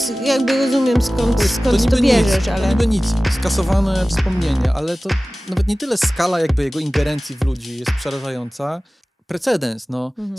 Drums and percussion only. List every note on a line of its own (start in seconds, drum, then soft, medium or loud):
0.03 ride medium
0.17 closed hi-hat soft
0.26 open hi-hat loud
0.40 closed hi-hat medium
0.49 clap loud
0.49 ride medium
0.63 closed hi-hat medium
0.72 open hi-hat medium
0.86 closed hi-hat medium
0.95 kick loud
1.09 closed hi-hat medium
1.19 open hi-hat loud
1.32 closed hi-hat medium
1.41 kick loud
1.41 clap loud
1.55 closed hi-hat soft
1.65 open hi-hat medium
1.78 closed hi-hat medium
1.88 kick loud
2.01 closed hi-hat soft
2.11 open hi-hat loud
2.25 closed hi-hat medium
2.33 kick loud
2.33 clap loud
2.48 closed hi-hat medium
2.57 open hi-hat medium
2.71 closed hi-hat medium
2.80 kick loud
2.94 closed hi-hat medium
3.03 open hi-hat loud
3.17 closed hi-hat medium
3.26 kick loud
3.26 clap loud
3.40 closed hi-hat soft
3.49 open hi-hat medium
3.63 closed hi-hat medium
3.72 kick loud
3.86 closed hi-hat soft
3.95 open hi-hat loud
4.09 closed hi-hat medium
4.18 kick loud
4.18 clap loud
4.32 closed hi-hat medium
4.42 open hi-hat medium
4.55 closed hi-hat medium
4.65 kick loud
4.78 closed hi-hat medium
4.88 open hi-hat loud
5.02 closed hi-hat medium
5.10 kick loud
5.10 clap loud
5.25 closed hi-hat soft
5.34 open hi-hat medium
5.48 closed hi-hat medium
5.57 kick loud
5.71 closed hi-hat soft
5.80 open hi-hat loud
5.94 closed hi-hat medium
6.03 kick loud
6.03 clap loud
6.17 closed hi-hat soft
6.26 open hi-hat medium
6.40 closed hi-hat medium
6.49 kick loud
6.63 closed hi-hat soft
6.72 open hi-hat loud
6.86 closed hi-hat medium
6.95 kick loud
6.95 clap loud
7.09 closed hi-hat soft
7.18 open hi-hat medium
7.32 closed hi-hat medium
7.42 kick loud
7.55 closed hi-hat soft
7.65 open hi-hat loud
7.78 closed hi-hat medium
7.87 kick loud
7.87 clap loud
8.01 closed hi-hat soft
8.11 open hi-hat medium
8.25 closed hi-hat medium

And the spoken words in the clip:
jakby rozumiem skąd, Powiedz, skąd to, to bierzesz, nic, ale... To niby nic, skasowane wspomnienie, ale to nawet nie tyle skala jakby jego ingerencji w ludzi jest przerażająca, precedens, no. Mhm.